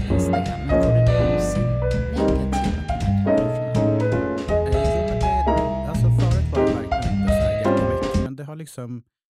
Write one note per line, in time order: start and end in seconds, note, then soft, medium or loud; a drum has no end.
0.10 0.46 F#2 medium
0.10 0.32 F3 medium
0.10 0.32 G#3 medium
0.10 0.32 A#3 medium
0.10 0.32 C#4 medium
0.33 0.68 F5 loud
0.46 0.82 C#2 medium
0.46 hi-hat pedal medium
0.46 ride medium
0.69 0.82 F3 medium
0.69 0.83 G#3 medium
0.69 0.83 A#3 medium
0.69 0.83 C#4 medium
0.69 1.04 D#5 loud
0.69 kick medium
0.83 1.18 A#1 medium
0.83 hi-hat pedal soft
0.83 ride medium
1.06 1.78 B4 medium
1.06 1.83 D5 medium
1.06 kick medium
1.06 crash medium
1.19 1.55 G1 medium
1.19 1.42 F3 medium
1.19 1.42 G#3 medium
1.19 1.42 B3 medium
1.19 1.42 D4 medium
1.55 1.92 B1 medium
1.55 ride medium
1.82 2.15 B4 medium
1.91 2.27 D2 medium
1.91 hi-hat pedal medium
1.91 ride medium
2.16 2.29 G3 medium
2.16 2.28 A#3 medium
2.16 2.29 C4 medium
2.16 2.29 D#4 medium
2.16 snare soft
2.28 2.64 C2 medium
2.28 ride medium
2.52 2.91 G5 loud
2.52 snare soft
2.64 3.01 D#2 loud
2.64 snare soft
2.64 hi-hat pedal medium
2.64 ride medium
2.88 3.28 F5 medium
2.88 kick medium
2.88 ride medium
3.00 3.37 G2 medium
3.00 hi-hat pedal medium
3.00 ride medium
3.26 3.38 G#3 medium
3.26 3.38 A3 medium
3.26 3.38 C#4 medium
3.26 3.38 D#4 medium
3.26 3.97 A4 medium
3.26 3.96 D#5 medium
3.37 3.74 B2 medium
3.37 ride medium
3.74 4.11 A2 medium
3.74 3.97 G#3 medium
3.74 3.98 A3 medium
3.74 3.98 C#4 medium
3.74 3.98 D#4 medium
3.74 hi-hat pedal medium
3.74 ride medium
4.00 4.34 B4 medium
4.00 ride soft
4.12 4.47 F2 medium
4.12 4.34 G#3 medium
4.12 4.34 A3 medium
4.12 4.34 C#4 medium
4.12 4.34 F4 medium
4.12 ride medium
4.37 snare soft
4.48 4.84 E2 medium
4.48 4.73 G#4 medium
4.48 4.54 D#5 medium
4.48 ride medium
4.72 5.20 G#4 medium
4.72 5.19 E5 medium
4.72 kick medium
4.72 crash medium
4.84 4.99 D#2 medium
4.84 hi-hat pedal medium
4.97 5.08 C#2 medium
5.08 5.20 B1 medium
5.08 ride soft
5.21 5.55 C#2 medium
5.21 5.45 G#5 loud
5.21 hi-hat pedal medium
5.21 ride medium
5.46 5.57 G#3 medium
5.46 5.58 A#3 medium
5.46 5.58 D#4 medium
5.46 5.58 E4 medium
5.46 5.92 E5 medium
5.46 5.92 A#5 loud
5.56 5.93 C2 medium
5.56 ride medium
5.94 6.30 A#1 medium
5.94 ride medium
6.18 snare medium
6.31 6.67 D#2 medium
6.31 hi-hat pedal medium
6.31 ride medium
6.55 6.67 G#3 medium
6.55 6.67 C4 medium
6.55 6.67 D#4 medium
6.55 6.67 G4 medium
6.55 ride soft
6.67 7.03 F2 medium
6.67 snare soft
6.67 ride medium
6.91 7.26 F5 loud
6.91 kick medium
7.02 7.40 G2 loud
7.02 hi-hat pedal medium
7.02 ride medium
7.27 7.66 D#5 medium
7.27 kick medium
7.27 crash medium
7.40 7.76 G#2 medium
7.40 hi-hat pedal medium
7.64 7.76 G3 medium
7.64 7.76 C4 medium
7.64 7.76 C#4 medium
7.64 7.76 F4 medium
7.64 8.26 G4 medium
7.64 8.26 C5 loud
7.64 ride medium
7.77 8.00 D#2 medium
7.77 ride medium
8.02 muted upright bass stroke soft
8.02 snare medium
8.14 8.26 F2 medium
8.14 hi-hat pedal medium
8.14 ride medium